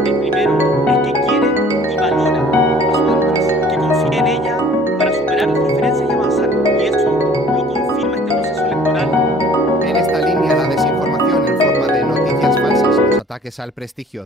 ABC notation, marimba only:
X:1
M:3/4
L:1/16
Q:1/4=109
K:Ebm
V:1 name="Marimba"
d z A z c z3 d E z c | d B G z B z3 d E z B | d B G z B z3 d E z B | d c A z c d z2 d E z c |
d c A z c d z2 d E z c | d B G z B d z2 d E z B | d B G z B d z2 d E z B | d c A z c d z A d E z c |]